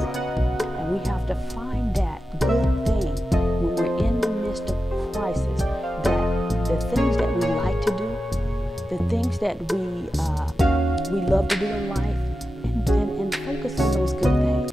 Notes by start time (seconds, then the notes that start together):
Already playing: C#3 B3 F#4 D#5 F5 A#5
0.14 C#3 B3 F#4 F#5, closed hi-hat
0.37 B1, kick
0.60 cross-stick, closed hi-hat
0.82 A#1
1.05 A#1, closed hi-hat
1.50 G#1, closed hi-hat
1.73 G#1
1.96 kick, closed hi-hat
2.41 C2 C3 C4 A#4 D5, cross-stick, closed hi-hat
2.49 E5
2.64 kick
2.86 E1, kick, closed hi-hat
3.01 closed hi-hat
3.17 closed hi-hat
3.32 F1 F3 C4 A4 D#5, kick, closed hi-hat
3.77 F3 C4 A4 C5, closed hi-hat
4.00 G1, kick
4.23 cross-stick, closed hi-hat
4.46 F1
4.68 F1, closed hi-hat
4.91 G4 C5
5.13 C2 A4 D#5, closed hi-hat
5.36 C2
5.59 D5 G5, kick, closed hi-hat
5.83 C5 F5
6.04 F1 F3 C4 A4 D#5, cross-stick, closed hi-hat
6.50 A1, closed hi-hat
6.65 closed hi-hat
6.81 closed hi-hat
6.96 A#1 A#2 A#3 G#4 C#5, closed hi-hat
7.19 cross-stick
7.41 A#2 A#3 G#4 C#5, closed hi-hat
7.64 G#1
7.87 cross-stick, closed hi-hat
8.09 F1
8.32 F1, closed hi-hat
8.77 F2, closed hi-hat
9.00 F2
9.23 closed hi-hat
9.69 cross-stick, closed hi-hat
10.14 D2, closed hi-hat, open hi-hat
10.26 closed hi-hat
10.37 closed hi-hat
10.48 closed hi-hat
10.59 D#2 D#3 C#4 F#4 F5, kick, closed hi-hat
11.05 closed hi-hat
11.28 C#2, kick
11.50 clap, closed hi-hat
11.73 B1
11.96 B1, closed hi-hat
12.41 A#1, closed hi-hat
12.64 A#1
12.87 D#3 C#4 F#4 G#4, kick, closed hi-hat
13.32 clap, closed hi-hat
13.77 C2 D#3 C#4 F#4 C#5, closed hi-hat, open hi-hat
13.93 closed hi-hat
14.08 closed hi-hat
14.23 C#2 C#3 B3 F#4 D#5, kick, closed hi-hat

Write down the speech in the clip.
Right. And we have to find that good thing when we're in the midst of crisis that the things that we like to do, mm-hmm. the things that we uh, we love to do in life, mm-hmm. and, and, and focus on those good things.